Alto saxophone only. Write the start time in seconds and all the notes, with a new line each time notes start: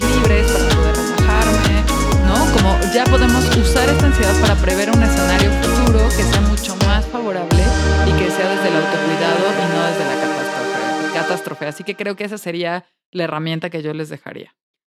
Already playing: B4
0.24 A#4
0.71 G#4
1.18 F#4
1.42 D#4
1.82 D#4
1.89 C#4
2.59 F4
3.06 F#4
3.46 B4
3.53 A#4
4.00 F#4
4.70 C#4
6.81 G3
7.51 G3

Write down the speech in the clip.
libres para poder relajarme. ¿No? Como ya podemos usar esta ansiedad para prever un escenario futuro que sea mucho más favorable y que sea desde el autocuidado y no desde la catástrofe. catástrofe. Así que creo que esa sería la herramienta que yo les dejaría.